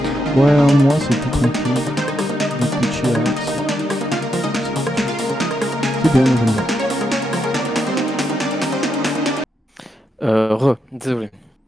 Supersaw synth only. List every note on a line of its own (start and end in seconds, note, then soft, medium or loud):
0.04 0.13 D#4 medium
0.15 0.24 D#4 medium
0.26 0.35 F4 medium
0.37 0.45 D#4 medium
0.47 0.56 D#4 medium
0.58 0.67 D#4 medium
0.69 0.78 D4 medium
0.69 0.78 D5 loud
0.79 0.88 D#4 medium
0.90 0.99 D#4 medium
1.01 1.10 C4 medium
1.01 1.10 C5 medium
1.12 1.21 D#4 medium
1.22 1.31 D#4 medium
1.44 1.53 D#4 medium
1.55 1.63 D#4 medium
1.65 1.74 D4 medium
1.65 1.74 D5 medium
1.76 1.85 D#4 medium
1.87 1.96 D#4 medium
1.97 2.06 C4 medium
1.97 2.06 C5 medium
2.08 2.17 D#4 medium
2.19 2.28 D#4 medium
2.29 2.38 D#4 medium
2.40 2.49 D#4 medium
2.40 2.49 D#5 loud
2.51 2.60 D#4 medium
2.62 2.70 D#4 medium
2.72 2.81 D4 medium
2.72 2.81 D5 medium
2.83 2.92 D#4 medium
2.94 3.03 D#4 medium
3.15 3.24 D#4 medium
3.26 3.35 D#4 medium
3.36 3.45 D#4 medium
3.36 3.45 D#5 loud
3.47 3.56 D#4 medium
3.58 3.67 D#4 medium
3.69 3.78 D4 medium
3.69 3.78 D5 medium
3.79 3.88 D#4 medium
3.90 3.99 D#4 medium
4.01 4.10 D#4 medium
4.12 4.20 F4 medium
4.12 4.20 F5 loud
4.22 4.31 A#4 medium
4.33 4.42 A#4 medium
4.44 4.53 D#4 medium
4.44 4.53 D#5 medium
4.54 4.63 A#4 medium
4.65 4.74 A#4 medium
4.87 4.95 A#4 medium
4.97 5.06 A#4 medium
5.08 5.17 F4 medium
5.08 5.17 F5 medium
5.19 5.28 A#4 medium
5.29 5.38 A#4 medium
5.40 5.49 D#4 medium
5.40 5.49 D#5 medium
5.51 5.60 A#4 medium
5.62 5.71 A#4 medium
5.72 5.81 A#4 medium
5.83 5.92 G#4 medium
5.83 5.92 G#5 loud
5.94 6.03 A#4 medium
6.04 6.13 A#4 medium
6.15 6.24 G4 medium
6.15 6.24 G5 loud
6.26 6.35 A#4 medium
6.37 6.45 A#4 medium
6.58 6.67 A#4 medium
6.69 6.78 A#4 medium
6.80 6.88 C#4 medium
6.80 6.88 C#5 medium
6.90 6.99 A#4 medium
7.01 7.10 A#4 medium
7.12 7.21 C#4 medium
7.12 7.21 C#5 loud
7.22 7.31 A#4 medium
7.33 7.42 A#4 medium
7.44 7.53 A#4 medium
7.54 7.63 D4 medium
7.54 7.63 D5 medium
7.65 7.74 D#4 medium
7.76 7.85 D#4 medium
7.87 7.96 C4 medium
7.87 7.95 C5 medium
7.97 8.06 D#4 medium
8.08 8.17 D#4 medium
8.30 8.38 D#4 medium
8.40 8.49 D4 medium
8.40 8.49 D5 medium
8.51 8.60 D#4 medium
8.62 8.71 D#4 medium
8.73 8.81 C4 medium
8.73 8.81 C5 medium
8.83 8.92 D#4 medium
8.94 9.03 D#4 medium
9.15 9.24 D#4 medium
9.26 9.35 D4 medium
9.26 9.35 D5 medium
9.37 9.44 D#4 medium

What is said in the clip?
Ouais, un mois, c'est plus tranquille. euh, on est plus chillax. euh, c'est- C'est plus- c'est- c'est bien, moi j'aime bien. Euh, re, désolé.